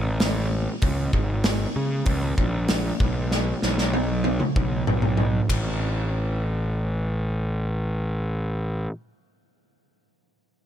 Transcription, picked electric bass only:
0, 0, Header, 1, 2, 480
1, 0, Start_track
1, 0, Tempo, 623053
1, 632, Time_signature, 4, 2, 24, 8
1, 8207, End_track
2, 0, Start_track
2, 0, Title_t, "Picked electric bass"
2, 0, Program_c, 0, 34
2, 0, Note_on_c, 0, 33, 77
2, 512, Note_off_c, 0, 33, 0
2, 637, Note_on_c, 0, 37, 95
2, 834, Note_off_c, 0, 37, 0
2, 872, Note_on_c, 0, 32, 82
2, 1270, Note_off_c, 0, 32, 0
2, 1355, Note_on_c, 0, 49, 74
2, 1553, Note_off_c, 0, 49, 0
2, 1587, Note_on_c, 0, 37, 77
2, 1788, Note_off_c, 0, 37, 0
2, 1834, Note_on_c, 0, 34, 73
2, 2231, Note_off_c, 0, 34, 0
2, 2314, Note_on_c, 0, 35, 83
2, 2711, Note_off_c, 0, 35, 0
2, 2798, Note_on_c, 0, 35, 73
2, 3393, Note_off_c, 0, 35, 0
2, 3512, Note_on_c, 0, 35, 75
2, 3711, Note_off_c, 0, 35, 0
2, 3762, Note_on_c, 0, 35, 70
2, 4156, Note_off_c, 0, 35, 0
2, 4230, Note_on_c, 0, 33, 75
2, 6828, Note_off_c, 0, 33, 0
2, 8207, End_track
0, 0, End_of_file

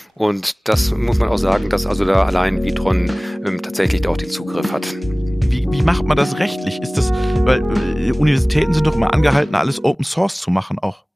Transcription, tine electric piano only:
0, 0, Header, 1, 2, 480
1, 0, Start_track
1, 0, Tempo, 779221
1, 454, Time_signature, 4, 2, 24, 8
1, 6127, End_track
2, 0, Start_track
2, 0, Title_t, "Tine electric piano"
2, 0, Program_c, 0, 4
2, 446, Note_on_c, 0, 56, 73
2, 453, Note_on_c, 0, 59, 66
2, 460, Note_on_c, 0, 66, 69
2, 466, Note_on_c, 0, 70, 83
2, 557, Control_c, 0, 64, 127
2, 699, Note_off_c, 0, 56, 0
2, 703, Note_off_c, 0, 59, 0
2, 706, Note_off_c, 0, 66, 0
2, 710, Note_off_c, 0, 70, 0
2, 829, Note_on_c, 0, 56, 75
2, 837, Note_on_c, 0, 59, 64
2, 843, Note_on_c, 0, 66, 65
2, 850, Note_on_c, 0, 70, 89
2, 1326, Note_off_c, 0, 56, 0
2, 1330, Note_off_c, 0, 59, 0
2, 1333, Note_off_c, 0, 66, 0
2, 1336, Note_off_c, 0, 70, 0
2, 1553, Note_on_c, 0, 56, 76
2, 1561, Note_on_c, 0, 59, 77
2, 1568, Note_on_c, 0, 66, 68
2, 1574, Note_on_c, 0, 73, 81
2, 2115, Note_off_c, 0, 56, 0
2, 2119, Note_off_c, 0, 59, 0
2, 2123, Note_off_c, 0, 66, 0
2, 2126, Note_off_c, 0, 73, 0
2, 2362, Note_on_c, 0, 54, 81
2, 2370, Note_on_c, 0, 61, 69
2, 2377, Note_on_c, 0, 63, 76
2, 2381, Control_c, 0, 64, 0
2, 2383, Note_on_c, 0, 70, 86
2, 2478, Control_c, 0, 64, 127
2, 2617, Note_off_c, 0, 54, 0
2, 2622, Note_off_c, 0, 61, 0
2, 2625, Note_off_c, 0, 63, 0
2, 2628, Note_off_c, 0, 70, 0
2, 2741, Note_on_c, 0, 54, 78
2, 2748, Note_on_c, 0, 61, 76
2, 2755, Note_on_c, 0, 63, 57
2, 2762, Note_on_c, 0, 65, 61
2, 2777, Note_off_c, 0, 65, 0
2, 2802, Note_on_c, 0, 66, 77
2, 3242, Note_off_c, 0, 54, 0
2, 3245, Note_off_c, 0, 61, 0
2, 3249, Note_off_c, 0, 63, 0
2, 3272, Note_off_c, 0, 66, 0
2, 3476, Note_on_c, 0, 54, 84
2, 3482, Note_on_c, 0, 61, 68
2, 3489, Note_on_c, 0, 63, 70
2, 3496, Note_on_c, 0, 66, 100
2, 3823, Note_on_c, 0, 78, 68
2, 3951, Note_off_c, 0, 78, 0
2, 3966, Note_on_c, 0, 75, 65
2, 4037, Note_off_c, 0, 54, 0
2, 4040, Note_off_c, 0, 61, 0
2, 4043, Note_off_c, 0, 63, 0
2, 4047, Note_off_c, 0, 66, 0
2, 4276, Note_off_c, 0, 75, 0
2, 4278, Note_on_c, 0, 56, 72
2, 4285, Note_on_c, 0, 59, 63
2, 4292, Note_on_c, 0, 66, 67
2, 4298, Note_on_c, 0, 70, 80
2, 4301, Control_c, 0, 64, 0
2, 4417, Control_c, 0, 64, 127
2, 4465, Note_off_c, 0, 56, 0
2, 4469, Note_off_c, 0, 59, 0
2, 4472, Note_off_c, 0, 66, 0
2, 4475, Note_off_c, 0, 70, 0
2, 4517, Note_on_c, 0, 56, 79
2, 4523, Note_on_c, 0, 59, 76
2, 4530, Note_on_c, 0, 66, 73
2, 4537, Note_on_c, 0, 70, 86
2, 5198, Note_off_c, 0, 56, 0
2, 5201, Note_off_c, 0, 59, 0
2, 5204, Note_off_c, 0, 66, 0
2, 5208, Note_off_c, 0, 70, 0
2, 6127, End_track
0, 0, End_of_file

